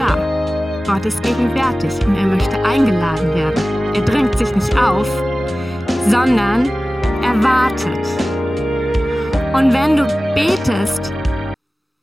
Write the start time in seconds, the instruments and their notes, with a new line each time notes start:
Already playing: grand piano C#3 C#4 D#4 F4 A#4, tonewheel organ D#4, alto saxophone A#4
0.06 fingered electric bass D#2, grand piano D#3 G#3 C4 D#4 G#4 C5, tonewheel organ G#3 C4, kick, closed hi-hat
0.11 alto saxophone D#5
0.47 closed hi-hat
0.85 fingered electric bass F2, closed hi-hat
1.23 fingered electric bass D#2, tonewheel organ D#3 A#3 C#4 G4, grand piano D#3 A#3 C#4 D#4 G4 A#4, snare, closed hi-hat
1.28 alto saxophone F4
1.63 fingered electric bass F#1, closed hi-hat
2.01 fingered electric bass G1, alto saxophone G4, kick, closed hi-hat
2.38 fingered electric bass G#1, grand piano G#2 G#3 C4 D#4 G#4 G5, tonewheel organ G#3 C5 G5, kick, closed hi-hat
2.42 alto saxophone G#4
2.78 closed hi-hat
3.17 fingered electric bass C2, alto saxophone A#4, closed hi-hat
3.54 fingered electric bass G#1, grand piano G#2 G#3 C4 D#4 F#4 G#4, tonewheel organ F#3 F#4, alto saxophone G#4, snare, closed hi-hat
3.94 fingered electric bass B1, closed hi-hat
4.33 fingered electric bass C2, kick, closed hi-hat
4.70 fingered electric bass C#2, grand piano C#3 G#3 C4 C#4 F4 G#4, tonewheel organ F3 F4, kick, closed hi-hat
4.77 alto saxophone C5
5.10 closed hi-hat
5.48 fingered electric bass F2, closed hi-hat
5.86 fingered electric bass F2, grand piano G#3 C4 C#4 F4 G4, snare, closed hi-hat
5.91 alto saxophone F4
5.95 grand piano G#4
6.26 fingered electric bass C2, closed hi-hat
6.65 fingered electric bass C#2, alto saxophone G4, closed hi-hat
7.02 fingered electric bass D2, grand piano D3 G#3 A#3 D4 F4 A#4, tonewheel organ A#3 D4, kick, closed hi-hat
7.42 closed hi-hat
7.80 fingered electric bass F2, alto saxophone G#4, closed hi-hat
8.17 fingered electric bass F2, grand piano G#3 A#3 D4 F4 G4, snare, closed hi-hat
8.21 alto saxophone A#4
8.25 grand piano G#4
8.57 fingered electric bass C#2, closed hi-hat
8.94 fingered electric bass D2, kick, closed hi-hat
9.32 fingered electric bass D#2, grand piano D#3 G3 A#3 C#4 D#4 G4, tonewheel organ D#3 G3 C#4 G4, alto saxophone D#5, kick, closed hi-hat
9.71 closed hi-hat
10.09 fingered electric bass G2, closed hi-hat
10.47 fingered electric bass G2, grand piano G3 A#3 C#4 D#4 A#4, snare, closed hi-hat
10.87 fingered electric bass F#1, closed hi-hat
11.25 fingered electric bass G1, kick, closed hi-hat